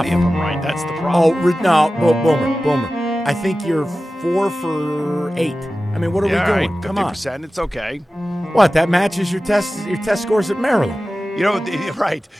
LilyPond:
\new Staff \with { instrumentName = "Cello" } { \clef bass \time 12/8 \key f \minor \tempo 4. = 61 <f, f>8 ees16 des16 ees8 f8 c'8 aes8 <bes, bes>8 c'16 des'16 c'8 bes8 aes8 g16 f16 | c'4. f8 c8 aes,8 f,4. r4. | f8 ees16 des16 ees8 f8 c'8 aes8 bes8 c'8 bes16 aes16 g8. bes16 c'8 | }